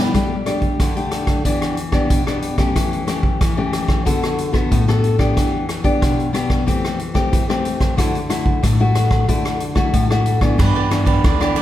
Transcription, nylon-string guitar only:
Already playing: B2
0.14 G3 A3 D4 G4
0.46 A3 D4 G4
0.80 D3
0.96 A3 D4 G4
1.45 E3 B3 D4 G4
1.92 B3 D4 G4
2.10 B2
2.27 B3 D4 G4
2.58 A3 C#4 G4
2.76 E3
3.07 A3 C#4 G4
3.41 E3
3.57 A3 C#4 G4
4.05 D3 B3 F#4 A4
4.53 B3 F#4 A4
4.71 A2
4.88 B3 F#4 A4
5.19 B3 D4 G4
5.36 E3
5.84 B3 D4 G4
6.01 B2
6.33 B3 D4 G4
6.66 E3 A3 C4 G4
7.14 A3 C4 G4
7.32 E3
7.49 A3 C4 G4
7.97 D3 A3 E4 F#4
8.29 A3 E4 F#4
8.63 A2
8.80 A3 E4 F#4
9.28 D3 A3 E4 F#4
9.76 A3 E4 F#4
9.93 A2
10.11 A3 E4 F#4
10.41 E3 B3 D4
10.59 G2
10.90 E3 B3 D4
11.24 D3
11.40 E3 B3 D4

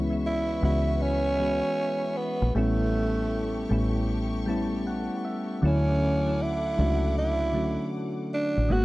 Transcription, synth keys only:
Already playing: E3 G#3 B3 C#4 E4 F#4
0.10 E3 G#3 B3 C#4 E4
0.61 E3 G#3 B3 C#4 F#4
1.38 E3 G#3 B3 C#4 F#4
2.55 G3 A3 B3 C#4 E4
3.69 G3 A3 B3 C#4 E4
4.46 G3 A3 B3 C#4 E4 A5
4.87 F#5
5.25 E5
5.62 D3 F#3 A3 C#4 E4
6.25 D3 F#3 A3 C#4 E4
6.77 F#3 A3 C#4 D4 F#4
7.53 D3 F#3 A3 C#4 F#4
8.69 D#3 G#3 A#3 B3 F#4

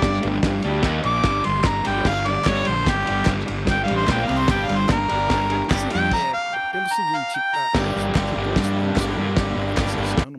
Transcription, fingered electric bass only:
0.03 G1
0.25 G1
0.43 G1
0.65 D2
0.83 D#2
1.04 A#1
1.25 G1
1.47 G1
1.65 G1
1.87 G1
2.05 G1
2.47 G1
2.68 A#1
2.87 G1
3.09 G1
3.26 G1
3.49 G1
3.68 G1
3.91 A1
4.09 A#1
4.29 C2
4.49 G1
4.69 G1
4.90 G1
5.11 G1
5.31 G1
5.71 G1
5.95 F2
7.75 G1
7.96 G1
8.15 G1
8.35 G1
8.56 G2
8.97 G1
9.17 G2
9.38 G1
9.56 G1
9.78 G1
9.98 G1
10.18 G1

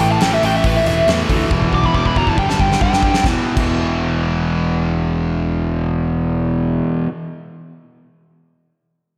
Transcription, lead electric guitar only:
0.00 G5
0.12 A5
0.22 G5
0.34 E5
0.45 G5
0.57 E5
0.66 B4
0.76 E5
0.87 E5
1.75 D6
1.86 B5
1.95 D6
2.07 B5
2.18 A#5
2.29 A5
2.39 G5
2.49 A5
2.60 G5
2.82 G5

